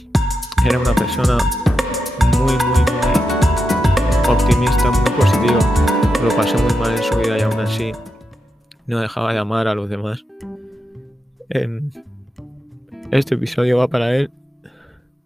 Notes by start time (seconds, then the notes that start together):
0.15 kick, open hi-hat, cabasa, low woodblock
0.30 open hi-hat, cabasa
0.43 cabasa
0.57 B1, open hi-hat, cabasa, low woodblock
0.70 cross-stick, open hi-hat, cabasa
0.85 F#1, open hi-hat
0.97 frame drum, cabasa, low woodblock
1.13 cabasa
1.24 kick, open hi-hat, cabasa
1.39 F#1, open hi-hat, cabasa, low woodblock
1.52 cabasa
1.66 kick, frame drum, cabasa
1.79 cross-stick, open hi-hat, cabasa, low woodblock
1.94 open hi-hat, cabasa
2.06 cabasa
2.21 B1, open hi-hat, cabasa, low woodblock
2.33 B3, kick, open hi-hat, cabasa
2.48 F#4, open hi-hat, cabasa
2.59 B4, cabasa, low woodblock
2.74 D2 F#4, open hi-hat, cabasa
2.87 D4, cross-stick, open hi-hat, cabasa
3.02 D1 E4, open hi-hat, low woodblock
3.14 A3, frame drum, cabasa
3.29 F#4, cabasa
3.41 D2 E4, kick, open hi-hat, cabasa, low woodblock
3.56 F#4, open hi-hat, cabasa
3.69 B4, frame drum, cabasa
3.84 F#2 E4, kick, cabasa, low woodblock
3.97 A1 D4, cross-stick, open hi-hat, cabasa
4.12 E4, kick, open hi-hat, cabasa
4.23 G1 B3, cabasa, low woodblock
4.39 B3, open hi-hat, cabasa
4.51 G3 B3, kick, open hi-hat, cabasa
4.66 F#4, open hi-hat, cabasa, low woodblock
4.78 B4, cabasa
4.93 G1 F#4, open hi-hat, cabasa
5.06 D4, cross-stick, open hi-hat, cabasa, low woodblock
5.21 G2 D4 E4 A4, open hi-hat
5.33 A3, frame drum, cabasa
5.39 B4
5.48 F#4, cabasa, low woodblock
5.60 E4, kick, open hi-hat, cabasa
5.75 D2 F#4, open hi-hat, cabasa
5.88 B4, cabasa, low woodblock
6.03 E4, kick, frame drum, cabasa
6.15 D4, cross-stick, open hi-hat, cabasa
6.30 E4, open hi-hat, cabasa, low woodblock
6.42 B3, cabasa
6.57 G1 B3, open hi-hat, cabasa
6.69 A3 B3, kick, open hi-hat, cabasa, low woodblock
6.84 F#4, open hi-hat, cabasa
6.97 B4 C#5, cabasa
7.12 A1 E4 F#4, open hi-hat, cabasa, low woodblock
7.24 C#4, cross-stick, open hi-hat, cabasa
7.39 A2 E4, open hi-hat
7.51 A3, frame drum, cabasa, low woodblock
7.66 F#4 C#5, cabasa
7.78 G1 E4 E5, kick, open hi-hat, cabasa
7.83 D5
7.93 F#4, open hi-hat, cabasa, low woodblock
8.06 B4 C#5, frame drum, cabasa
8.21 A2 E4, kick, cabasa
8.33 C#4, cross-stick, open hi-hat, cabasa, low woodblock
8.48 E4, kick, open hi-hat, cabasa
8.60 B3, cabasa
8.75 B3, open hi-hat, cabasa, low woodblock